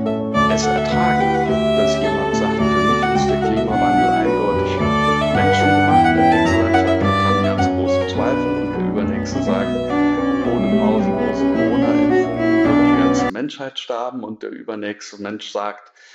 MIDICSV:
0, 0, Header, 1, 4, 480
1, 0, Start_track
1, 0, Key_signature, 2, "major"
1, 0, Tempo, 564972
1, 300, Time_signature, 2, 2, 24, 8
1, 2210, Tempo, 550964
1, 4126, Key_signature, 2, "minor"
1, 6050, Tempo, 575816
1, 8450, Tempo, 551471
1, 11416, End_track
2, 0, Start_track
2, 0, Title_t, "Violin"
2, 0, Program_c, 0, 40
2, 52, Note_on_c, 0, 76, 47
2, 120, Note_off_c, 0, 76, 0
2, 295, Note_on_c, 0, 74, 81
2, 410, Note_off_c, 0, 74, 0
2, 428, Note_on_c, 0, 76, 60
2, 475, Note_off_c, 0, 76, 0
2, 540, Note_on_c, 0, 78, 61
2, 659, Note_on_c, 0, 76, 62
2, 672, Note_off_c, 0, 78, 0
2, 786, Note_on_c, 0, 78, 70
2, 798, Note_off_c, 0, 76, 0
2, 1024, Note_on_c, 0, 79, 72
2, 1036, Note_off_c, 0, 78, 0
2, 1144, Note_on_c, 0, 78, 62
2, 1157, Note_off_c, 0, 79, 0
2, 1254, Note_off_c, 0, 78, 0
2, 1259, Note_on_c, 0, 76, 84
2, 1736, Note_on_c, 0, 69, 64
2, 1748, Note_off_c, 0, 76, 0
2, 2210, Note_off_c, 0, 69, 0
2, 2215, Note_on_c, 0, 74, 77
2, 2582, Note_on_c, 0, 78, 66
2, 2595, Note_off_c, 0, 74, 0
2, 2691, Note_on_c, 0, 79, 62
2, 2704, Note_off_c, 0, 78, 0
2, 2809, Note_on_c, 0, 76, 61
2, 2822, Note_off_c, 0, 79, 0
2, 2918, Note_off_c, 0, 76, 0
2, 2923, Note_on_c, 0, 78, 63
2, 2972, Note_off_c, 0, 78, 0
2, 3052, Note_on_c, 0, 76, 63
2, 3099, Note_off_c, 0, 76, 0
2, 3163, Note_on_c, 0, 78, 77
2, 3633, Note_off_c, 0, 78, 0
2, 3647, Note_on_c, 0, 71, 63
2, 4117, Note_off_c, 0, 71, 0
2, 4123, Note_on_c, 0, 74, 86
2, 4485, Note_on_c, 0, 76, 72
2, 4498, Note_off_c, 0, 74, 0
2, 4600, Note_on_c, 0, 78, 81
2, 4613, Note_off_c, 0, 76, 0
2, 5082, Note_off_c, 0, 78, 0
2, 5087, Note_on_c, 0, 79, 90
2, 5203, Note_off_c, 0, 79, 0
2, 5213, Note_on_c, 0, 78, 77
2, 5259, Note_off_c, 0, 78, 0
2, 5328, Note_on_c, 0, 79, 70
2, 5449, Note_on_c, 0, 81, 76
2, 5462, Note_off_c, 0, 79, 0
2, 5567, Note_off_c, 0, 81, 0
2, 5571, Note_on_c, 0, 82, 77
2, 5641, Note_off_c, 0, 82, 0
2, 5813, Note_on_c, 0, 78, 72
2, 5860, Note_off_c, 0, 78, 0
2, 5929, Note_on_c, 0, 76, 72
2, 5978, Note_off_c, 0, 76, 0
2, 6055, Note_on_c, 0, 74, 82
2, 6397, Note_off_c, 0, 74, 0
2, 6408, Note_on_c, 0, 76, 60
2, 6454, Note_off_c, 0, 76, 0
2, 6526, Note_on_c, 0, 78, 67
2, 6593, Note_off_c, 0, 78, 0
2, 6761, Note_on_c, 0, 73, 63
2, 6887, Note_on_c, 0, 70, 56
2, 6899, Note_off_c, 0, 73, 0
2, 7002, Note_off_c, 0, 70, 0
2, 7007, Note_on_c, 0, 71, 54
2, 7483, Note_off_c, 0, 71, 0
2, 7980, Note_on_c, 0, 76, 51
2, 8460, Note_on_c, 0, 74, 41
2, 8473, Note_off_c, 0, 76, 0
2, 8937, Note_on_c, 0, 76, 51
2, 8950, Note_off_c, 0, 74, 0
2, 9424, Note_on_c, 0, 71, 46
2, 9437, Note_off_c, 0, 76, 0
2, 9901, Note_on_c, 0, 73, 56
2, 9914, Note_off_c, 0, 71, 0
2, 10375, Note_off_c, 0, 73, 0
2, 10384, Note_on_c, 0, 73, 48
2, 10848, Note_on_c, 0, 74, 54
2, 10861, Note_off_c, 0, 73, 0
2, 11322, Note_off_c, 0, 74, 0
2, 11328, Note_on_c, 0, 74, 52
2, 11416, Note_off_c, 0, 74, 0
2, 11416, End_track
3, 0, Start_track
3, 0, Title_t, "Grand piano"
3, 0, Program_c, 1, 0
3, 0, Control_c, 1, 64, 127
3, 0, Note_on_c, 1, 45, 55
3, 0, Note_on_c, 1, 61, 43
3, 46, Note_on_c, 1, 69, 51
3, 123, Note_off_c, 1, 61, 0
3, 165, Note_on_c, 1, 73, 43
3, 248, Note_off_c, 1, 69, 0
3, 280, Note_off_c, 1, 45, 0
3, 294, Note_off_c, 1, 73, 0
3, 297, Note_on_c, 1, 38, 50
3, 315, Control_c, 1, 64, 0
3, 433, Control_c, 1, 64, 127
3, 536, Note_on_c, 1, 66, 38
3, 539, Note_on_c, 1, 69, 42
3, 755, Note_off_c, 1, 66, 0
3, 757, Note_off_c, 1, 69, 0
3, 767, Note_off_c, 1, 38, 0
3, 780, Note_on_c, 1, 38, 57
3, 800, Control_c, 1, 64, 0
3, 937, Control_c, 1, 64, 127
3, 1016, Note_on_c, 1, 64, 41
3, 1020, Note_on_c, 1, 67, 46
3, 1234, Note_off_c, 1, 64, 0
3, 1236, Note_off_c, 1, 67, 0
3, 1245, Note_off_c, 1, 38, 0
3, 1259, Note_on_c, 1, 38, 51
3, 1275, Control_c, 1, 64, 0
3, 1426, Control_c, 1, 64, 127
3, 1496, Note_on_c, 1, 61, 42
3, 1732, Note_on_c, 1, 67, 42
3, 1735, Note_on_c, 1, 69, 42
3, 1878, Note_off_c, 1, 61, 0
3, 1947, Note_off_c, 1, 67, 0
3, 1949, Note_off_c, 1, 69, 0
3, 1976, Note_on_c, 1, 45, 41
3, 2181, Note_off_c, 1, 38, 0
3, 2206, Note_on_c, 1, 38, 52
3, 2211, Note_off_c, 1, 45, 0
3, 2228, Control_c, 1, 64, 0
3, 2350, Control_c, 1, 64, 127
3, 2451, Note_on_c, 1, 66, 39
3, 2455, Note_on_c, 1, 69, 43
3, 2667, Note_off_c, 1, 66, 0
3, 2669, Note_off_c, 1, 69, 0
3, 2675, Note_off_c, 1, 38, 0
3, 2685, Note_on_c, 1, 37, 53
3, 2707, Control_c, 1, 64, 0
3, 2864, Control_c, 1, 64, 127
3, 2937, Note_on_c, 1, 64, 41
3, 2938, Note_on_c, 1, 69, 44
3, 3148, Note_off_c, 1, 64, 0
3, 3149, Note_off_c, 1, 69, 0
3, 3151, Note_off_c, 1, 37, 0
3, 3164, Note_on_c, 1, 35, 55
3, 3185, Control_c, 1, 64, 0
3, 3311, Control_c, 1, 64, 127
3, 3408, Note_on_c, 1, 54, 45
3, 3645, Note_on_c, 1, 62, 41
3, 3647, Note_on_c, 1, 71, 39
3, 3790, Note_off_c, 1, 54, 0
3, 3862, Note_off_c, 1, 62, 0
3, 3862, Note_off_c, 1, 71, 0
3, 3883, Note_on_c, 1, 42, 46
3, 4095, Note_off_c, 1, 35, 0
3, 4124, Note_on_c, 1, 38, 61
3, 4125, Note_off_c, 1, 42, 0
3, 4141, Control_c, 1, 64, 0
3, 4295, Control_c, 1, 64, 127
3, 4361, Note_on_c, 1, 62, 45
3, 4365, Note_on_c, 1, 69, 45
3, 4576, Note_off_c, 1, 62, 0
3, 4579, Note_off_c, 1, 69, 0
3, 4587, Note_off_c, 1, 38, 0
3, 4601, Note_on_c, 1, 43, 58
3, 4617, Control_c, 1, 64, 0
3, 4763, Control_c, 1, 64, 127
3, 4842, Note_on_c, 1, 62, 48
3, 4847, Note_on_c, 1, 71, 54
3, 5058, Note_off_c, 1, 62, 0
3, 5061, Note_off_c, 1, 71, 0
3, 5067, Note_off_c, 1, 43, 0
3, 5082, Note_on_c, 1, 40, 56
3, 5099, Control_c, 1, 64, 0
3, 5217, Control_c, 1, 64, 127
3, 5321, Note_on_c, 1, 61, 45
3, 5325, Note_on_c, 1, 71, 49
3, 5539, Note_off_c, 1, 61, 0
3, 5541, Note_off_c, 1, 71, 0
3, 5549, Note_off_c, 1, 40, 0
3, 5563, Note_on_c, 1, 42, 59
3, 5581, Control_c, 1, 64, 0
3, 5729, Control_c, 1, 64, 127
3, 5810, Note_on_c, 1, 70, 53
3, 5811, Note_on_c, 1, 61, 45
3, 6027, Note_off_c, 1, 70, 0
3, 6028, Note_off_c, 1, 61, 0
3, 6034, Note_off_c, 1, 42, 0
3, 6052, Note_on_c, 1, 43, 55
3, 6065, Control_c, 1, 64, 0
3, 6186, Control_c, 1, 64, 127
3, 6288, Note_on_c, 1, 59, 39
3, 6292, Note_on_c, 1, 71, 46
3, 6498, Note_off_c, 1, 59, 0
3, 6501, Note_off_c, 1, 71, 0
3, 6507, Note_off_c, 1, 43, 0
3, 6525, Note_on_c, 1, 42, 47
3, 6535, Control_c, 1, 64, 0
3, 6674, Control_c, 1, 64, 127
3, 6758, Note_on_c, 1, 61, 33
3, 6765, Note_on_c, 1, 66, 40
3, 6978, Note_off_c, 1, 61, 0
3, 6981, Note_off_c, 1, 66, 0
3, 6991, Note_off_c, 1, 42, 0
3, 6998, Note_on_c, 1, 35, 51
3, 7021, Control_c, 1, 64, 0
3, 7142, Control_c, 1, 64, 127
3, 7250, Note_on_c, 1, 59, 36
3, 7487, Note_on_c, 1, 62, 29
3, 7492, Note_on_c, 1, 66, 37
3, 7637, Note_off_c, 1, 59, 0
3, 7707, Note_off_c, 1, 62, 0
3, 7710, Note_off_c, 1, 66, 0
3, 7728, Note_on_c, 1, 42, 32
3, 7943, Note_off_c, 1, 35, 0
3, 7971, Note_off_c, 1, 42, 0
3, 7972, Note_on_c, 1, 35, 47
3, 7991, Control_c, 1, 64, 0
3, 8097, Note_on_c, 1, 59, 37
3, 8143, Control_c, 1, 64, 127
3, 8214, Note_on_c, 1, 66, 37
3, 8286, Note_off_c, 1, 59, 0
3, 8333, Note_on_c, 1, 71, 37
3, 8403, Note_off_c, 1, 66, 0
3, 8460, Note_on_c, 1, 78, 40
3, 8524, Note_off_c, 1, 71, 0
3, 8573, Note_on_c, 1, 74, 37
3, 8650, Note_off_c, 1, 78, 0
3, 8697, Note_on_c, 1, 71, 43
3, 8766, Note_off_c, 1, 74, 0
3, 8815, Note_on_c, 1, 66, 40
3, 8888, Note_off_c, 1, 71, 0
3, 8904, Note_off_c, 1, 35, 0
3, 8935, Note_off_c, 1, 66, 0
3, 8941, Note_on_c, 1, 35, 50
3, 8950, Control_c, 1, 64, 0
3, 9060, Note_on_c, 1, 61, 36
3, 9102, Control_c, 1, 64, 127
3, 9178, Note_on_c, 1, 67, 42
3, 9251, Note_off_c, 1, 61, 0
3, 9297, Note_on_c, 1, 73, 39
3, 9371, Note_off_c, 1, 67, 0
3, 9414, Note_on_c, 1, 79, 45
3, 9491, Note_off_c, 1, 73, 0
3, 9535, Note_on_c, 1, 76, 37
3, 9609, Note_off_c, 1, 79, 0
3, 9651, Note_on_c, 1, 73, 41
3, 9729, Note_off_c, 1, 76, 0
3, 9773, Note_on_c, 1, 67, 41
3, 9846, Note_off_c, 1, 73, 0
3, 9872, Note_off_c, 1, 35, 0
3, 9892, Note_on_c, 1, 34, 56
3, 9895, Note_off_c, 1, 67, 0
3, 9913, Control_c, 1, 64, 0
3, 10025, Note_on_c, 1, 61, 39
3, 10057, Control_c, 1, 64, 127
3, 10135, Note_on_c, 1, 66, 42
3, 10211, Note_off_c, 1, 61, 0
3, 10250, Note_on_c, 1, 73, 41
3, 10326, Note_off_c, 1, 66, 0
3, 10375, Note_on_c, 1, 78, 48
3, 10443, Note_off_c, 1, 73, 0
3, 10493, Note_on_c, 1, 76, 39
3, 10566, Note_off_c, 1, 78, 0
3, 10608, Note_on_c, 1, 73, 54
3, 10686, Note_off_c, 1, 76, 0
3, 10726, Note_on_c, 1, 66, 50
3, 10804, Note_off_c, 1, 73, 0
3, 10823, Note_off_c, 1, 34, 0
3, 10850, Note_off_c, 1, 66, 0
3, 10852, Note_on_c, 1, 35, 64
3, 10870, Control_c, 1, 64, 0
3, 10974, Note_on_c, 1, 59, 46
3, 11001, Control_c, 1, 64, 127
3, 11085, Note_on_c, 1, 66, 54
3, 11165, Note_off_c, 1, 59, 0
3, 11201, Note_on_c, 1, 71, 50
3, 11279, Note_off_c, 1, 66, 0
3, 11321, Note_on_c, 1, 78, 53
3, 11396, Note_off_c, 1, 71, 0
3, 11416, Note_off_c, 1, 35, 0
3, 11416, Note_off_c, 1, 78, 0
3, 11416, End_track
4, 0, Start_track
4, 0, Title_t, "Cello"
4, 0, Program_c, 2, 42
4, 295, Note_on_c, 2, 69, 64
4, 747, Note_off_c, 2, 69, 0
4, 772, Note_on_c, 2, 71, 67
4, 1261, Note_on_c, 2, 67, 59
4, 1274, Note_off_c, 2, 71, 0
4, 1734, Note_off_c, 2, 67, 0
4, 1740, Note_on_c, 2, 69, 65
4, 2215, Note_on_c, 2, 66, 59
4, 2228, Note_off_c, 2, 69, 0
4, 3168, Note_off_c, 2, 66, 0
4, 3173, Note_on_c, 2, 62, 52
4, 3409, Note_on_c, 2, 64, 57
4, 3422, Note_off_c, 2, 62, 0
4, 3644, Note_off_c, 2, 64, 0
4, 3649, Note_on_c, 2, 66, 60
4, 3719, Note_off_c, 2, 66, 0
4, 3893, Note_on_c, 2, 67, 58
4, 4128, Note_on_c, 2, 69, 65
4, 4141, Note_off_c, 2, 67, 0
4, 4599, Note_off_c, 2, 69, 0
4, 4604, Note_on_c, 2, 71, 67
4, 4845, Note_on_c, 2, 62, 59
4, 4858, Note_off_c, 2, 71, 0
4, 5071, Note_off_c, 2, 62, 0
4, 5076, Note_on_c, 2, 64, 75
4, 6052, Note_on_c, 2, 59, 65
4, 6064, Note_off_c, 2, 64, 0
4, 6521, Note_on_c, 2, 61, 55
4, 6534, Note_off_c, 2, 59, 0
4, 7000, Note_off_c, 2, 61, 0
4, 7005, Note_on_c, 2, 62, 39
4, 7435, Note_off_c, 2, 62, 0
4, 7485, Note_on_c, 2, 54, 54
4, 7638, Note_off_c, 2, 54, 0
4, 7658, Note_on_c, 2, 57, 50
4, 7822, Note_on_c, 2, 59, 45
4, 7834, Note_off_c, 2, 57, 0
4, 7970, Note_off_c, 2, 59, 0
4, 7975, Note_on_c, 2, 61, 61
4, 8022, Note_off_c, 2, 61, 0
4, 8096, Note_on_c, 2, 57, 52
4, 8143, Note_off_c, 2, 57, 0
4, 8208, Note_on_c, 2, 59, 60
4, 8275, Note_off_c, 2, 59, 0
4, 8450, Note_on_c, 2, 62, 67
4, 8688, Note_off_c, 2, 62, 0
4, 8699, Note_on_c, 2, 61, 56
4, 8927, Note_on_c, 2, 59, 62
4, 8940, Note_off_c, 2, 61, 0
4, 9046, Note_off_c, 2, 59, 0
4, 9051, Note_on_c, 2, 55, 55
4, 9163, Note_on_c, 2, 57, 65
4, 9176, Note_off_c, 2, 55, 0
4, 9412, Note_off_c, 2, 57, 0
4, 9422, Note_on_c, 2, 55, 64
4, 9486, Note_off_c, 2, 55, 0
4, 9576, Note_on_c, 2, 59, 60
4, 9727, Note_off_c, 2, 59, 0
4, 9732, Note_on_c, 2, 61, 60
4, 9889, Note_off_c, 2, 61, 0
4, 9894, Note_on_c, 2, 64, 70
4, 10012, Note_off_c, 2, 64, 0
4, 10022, Note_on_c, 2, 61, 60
4, 10132, Note_on_c, 2, 62, 71
4, 10145, Note_off_c, 2, 61, 0
4, 10371, Note_off_c, 2, 62, 0
4, 10379, Note_on_c, 2, 66, 75
4, 10449, Note_off_c, 2, 66, 0
4, 10611, Note_on_c, 2, 64, 75
4, 10855, Note_on_c, 2, 62, 84
4, 10868, Note_off_c, 2, 64, 0
4, 11102, Note_on_c, 2, 61, 80
4, 11115, Note_off_c, 2, 62, 0
4, 11269, Note_off_c, 2, 61, 0
4, 11274, Note_on_c, 2, 61, 62
4, 11335, Note_on_c, 2, 59, 97
4, 11348, Note_off_c, 2, 61, 0
4, 11416, Note_off_c, 2, 59, 0
4, 11416, End_track
0, 0, End_of_file